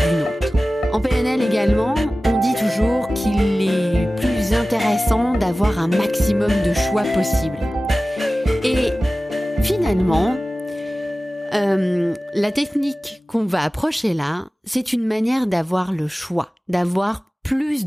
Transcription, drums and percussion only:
0.26 bombo rim
0.41 bombo low
0.54 bombo low
0.83 bombo rim, bombo low
0.97 bombo low
1.11 bombo low
1.68 bombo low
1.96 bombo low
2.11 bombo low
2.25 bombo low
2.81 bombo low
3.09 bombo low
3.24 bombo low
3.37 bombo low
3.94 bombo low
4.23 bombo low
4.37 bombo low
4.51 bombo low
5.07 bombo low
5.34 bombo rim, bombo low
5.63 bombo low
6.20 bombo low
6.48 bombo low
6.62 bombo low
6.77 bombo low
7.33 bombo low
7.61 bombo low
7.75 bombo low
7.90 bombo low
8.46 bombo low
8.74 bombo low
8.87 bombo low
9.02 bombo low
9.58 bombo low
9.86 bombo rim, bombo low
10.00 bombo low
10.14 bombo low

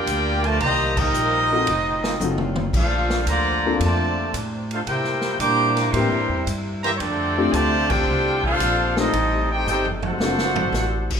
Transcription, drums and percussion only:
0.07 kick, hi-hat pedal, ride
0.44 ride
0.60 kick, ride
0.97 kick, crash
1.14 hi-hat pedal
1.67 kick, ride
2.04 snare
2.20 hi-hat pedal, high tom
2.38 mid tom
2.56 mid tom
2.74 kick, crash
3.10 snare
3.27 kick, hi-hat pedal, ride
3.80 kick, ride
4.34 kick, hi-hat pedal, ride
4.71 ride
4.87 kick, ride
5.04 snare
5.21 snare
5.40 kick, hi-hat pedal, ride
5.76 snare, ride
5.94 kick, ride
6.47 kick, hi-hat pedal, ride
6.84 ride
7.00 kick, ride
7.53 kick, hi-hat pedal, ride
7.90 kick, crash
8.44 kick
8.60 kick, hi-hat pedal, ride
8.97 snare
9.13 kick, ride
9.67 hi-hat pedal
9.85 floor tom
10.03 floor tom
10.20 snare
10.38 snare
10.56 floor tom
10.74 snare, hi-hat pedal
11.10 kick, crash

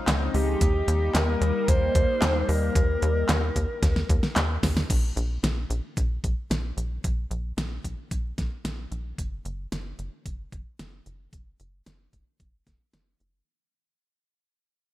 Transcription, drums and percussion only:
0.08 snare, clap, closed hi-hat
0.34 open hi-hat
0.61 kick, closed hi-hat
0.88 closed hi-hat
1.15 snare, clap, closed hi-hat
1.42 closed hi-hat
1.68 kick, closed hi-hat
1.95 kick, closed hi-hat
2.22 snare, clap, closed hi-hat
2.49 open hi-hat
2.75 kick, closed hi-hat
3.02 closed hi-hat
3.29 snare, clap, closed hi-hat
3.56 kick, closed hi-hat
3.83 kick, snare, closed hi-hat
3.96 snare
4.09 kick, closed hi-hat
4.23 snare
4.36 snare, clap, closed hi-hat
4.63 kick, snare, open hi-hat
4.77 snare
4.90 kick, closed hi-hat, crash
5.17 closed hi-hat
5.44 snare, closed hi-hat
5.70 closed hi-hat
5.97 kick, closed hi-hat
6.24 kick, closed hi-hat
6.51 snare, closed hi-hat
6.78 closed hi-hat
7.04 kick, closed hi-hat
7.31 closed hi-hat
7.58 snare, closed hi-hat
7.84 kick, closed hi-hat
8.11 kick, closed hi-hat
8.38 kick, snare, closed hi-hat
8.65 snare, closed hi-hat
8.92 closed hi-hat
9.18 kick, closed hi-hat
9.45 closed hi-hat
9.72 snare, closed hi-hat
9.99 closed hi-hat
10.26 kick, closed hi-hat
10.52 kick, closed hi-hat
10.79 snare, closed hi-hat
11.06 closed hi-hat
11.33 kick, closed hi-hat
11.60 closed hi-hat
11.86 snare, closed hi-hat
12.13 kick, closed hi-hat
12.40 kick, closed hi-hat
12.67 kick, snare, closed hi-hat
12.93 snare, closed hi-hat
13.20 closed hi-hat

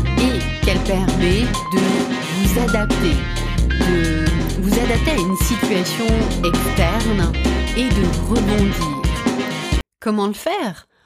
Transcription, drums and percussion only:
0.17 snare, closed hi-hat
0.40 closed hi-hat
0.63 kick, closed hi-hat
0.75 snare
0.85 closed hi-hat
1.08 snare, closed hi-hat
1.20 snare
1.31 kick, closed hi-hat
1.42 snare
1.54 closed hi-hat
1.77 snare, closed hi-hat
1.83 snare, closed hi-hat
1.88 snare, closed hi-hat
1.94 snare, closed hi-hat
1.99 snare, closed hi-hat
2.12 snare
2.22 open hi-hat
2.45 kick, closed hi-hat
2.56 snare
2.68 closed hi-hat
2.90 snare, closed hi-hat
3.02 snare
3.12 kick, closed hi-hat
3.36 closed hi-hat
3.58 kick, closed hi-hat
3.81 snare, closed hi-hat
4.04 closed hi-hat
4.26 kick, closed hi-hat
4.39 snare
4.49 closed hi-hat
4.72 snare, closed hi-hat
4.84 snare
4.95 kick, closed hi-hat
5.07 snare
5.18 closed hi-hat
5.40 kick, closed hi-hat
5.53 closed hi-hat
5.63 snare, closed hi-hat
5.76 snare
5.86 open hi-hat
6.08 kick, closed hi-hat
6.20 snare
6.31 closed hi-hat
6.54 snare, closed hi-hat
6.66 snare
6.77 kick, closed hi-hat
7.00 closed hi-hat
7.22 kick, closed hi-hat
7.44 snare, closed hi-hat
7.67 closed hi-hat
7.91 kick, closed hi-hat
8.02 snare
8.13 closed hi-hat
8.36 snare, closed hi-hat
8.48 snare
8.58 kick, closed hi-hat
8.71 snare
8.81 closed hi-hat
9.04 kick, closed hi-hat
9.16 closed hi-hat
9.26 snare, closed hi-hat
9.39 snare
9.50 open hi-hat
9.72 kick, closed hi-hat

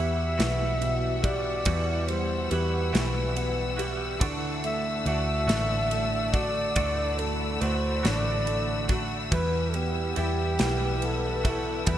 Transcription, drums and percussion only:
0.40 snare, ride
0.82 ride
1.24 kick, ride
1.65 kick, ride
2.08 ride
2.51 ride
2.95 snare, ride
3.36 ride
3.79 ride
4.21 kick, ride
4.64 ride
5.06 ride
5.49 snare, ride
5.91 ride
6.34 kick, ride
6.76 kick, ride
7.19 ride
7.61 ride
8.05 snare, ride
8.47 ride
8.89 kick, ride
9.32 kick, ride
9.74 ride
10.16 ride
10.59 snare, ride
11.02 ride
11.45 kick, ride
11.87 kick, ride

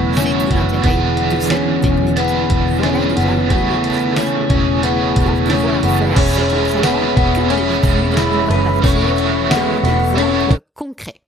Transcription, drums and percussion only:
0.17 snare, closed hi-hat
0.51 kick, closed hi-hat
0.84 kick, closed hi-hat
1.17 closed hi-hat
1.50 snare, closed hi-hat
1.84 kick, closed hi-hat
2.17 closed hi-hat
2.50 kick, closed hi-hat
2.83 snare, closed hi-hat
3.17 closed hi-hat
3.50 kick, closed hi-hat
3.84 closed hi-hat
4.16 snare, closed hi-hat
4.50 kick, closed hi-hat
4.83 closed hi-hat
5.16 kick, closed hi-hat
5.50 snare, closed hi-hat
5.83 closed hi-hat
6.16 kick, crash, ride
6.50 ride
6.83 snare, ride, tambourine
7.17 kick, ride
7.50 ride
7.84 kick, ride
8.17 snare, ride, tambourine
8.51 ride
8.84 kick, ride
9.18 ride
9.51 snare, ride, tambourine
9.85 ride
10.18 ride
10.51 kick, ride

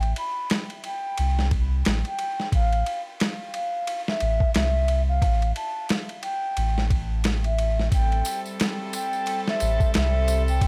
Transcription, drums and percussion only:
0.03 ride
0.16 ride
0.50 snare, ride
0.70 ride
0.84 ride
1.18 ride
1.39 snare
1.51 kick, ride
1.85 snare, ride
2.05 ride
2.19 ride
2.40 snare
2.52 kick, ride
2.73 ride
2.86 ride
3.20 snare, ride
3.54 ride
3.87 ride
4.08 snare
4.20 ride
4.40 kick
4.54 snare, ride
4.88 ride
5.22 kick, ride
5.42 ride
5.56 ride
5.89 snare, ride
6.09 ride
6.23 ride
6.57 ride
6.78 snare
6.90 kick, ride
7.24 snare, ride
7.44 ride
7.58 ride
7.79 snare
7.92 kick, ride, tambourine
8.12 ride
8.25 ride, tambourine
8.46 tambourine
8.60 snare, ride, tambourine
8.93 ride, tambourine
9.13 tambourine
9.26 ride, tambourine
9.48 snare
9.60 ride, tambourine
9.80 kick, tambourine
9.94 snare, ride, tambourine
10.28 ride, tambourine
10.48 tambourine
10.61 kick, ride, tambourine

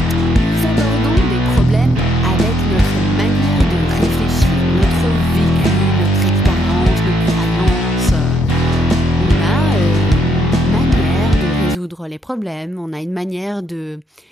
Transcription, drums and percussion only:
0.17 snare
0.36 kick, crash
0.77 snare, crash
1.17 kick, crash
1.57 kick, crash
1.99 crash
2.39 snare, crash
2.79 kick, crash
3.20 crash
3.42 snare
3.60 kick, crash
4.02 snare, crash
4.42 kick, crash
4.83 kick, crash
5.24 crash
5.45 snare
5.64 snare, crash
6.05 crash
6.46 kick, crash
6.68 snare
6.86 kick, crash
7.27 snare, crash
7.68 kick, crash
8.08 kick, crash
8.50 crash
8.71 snare
8.90 snare, crash
9.31 kick, crash
9.72 crash
9.93 snare
10.12 kick, crash
10.52 snare, crash
10.92 kick, crash
11.33 kick, crash

